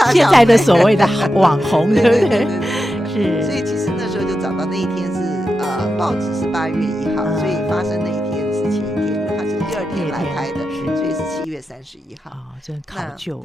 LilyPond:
\new Staff \with { instrumentName = "Steel-string acoustic guitar" } { \time 6/8 \key aes \mixolydian \tempo 4. = 63 <des aes'>8 des'8 aes'8 aes8 f'8 aes'8 | <aes, aes'>8 c'8 aes'8 aes8 ees'8 aes'8 | <ges bes'>8 des'8 bes'8 des'8 ges'8 aes'16 bes'16 | <aes, aes'>8 c'8 aes'8 aes8 ees'8 aes'8 |
<aes, aes'>8 c'8 aes'8 aes8 ees'8 aes'8 | <g bes'>8 des'8 bes'8 des'8 ees'8 bes'8 | }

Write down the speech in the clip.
现在的所谓的网红，对不对？对对对对，是。所以其实那时候就找到那一天是呃，报纸是八月一号，所以发生那一天是前一天，因为他是第二天来拍的，是，所以是七月三十一号啊，真考究。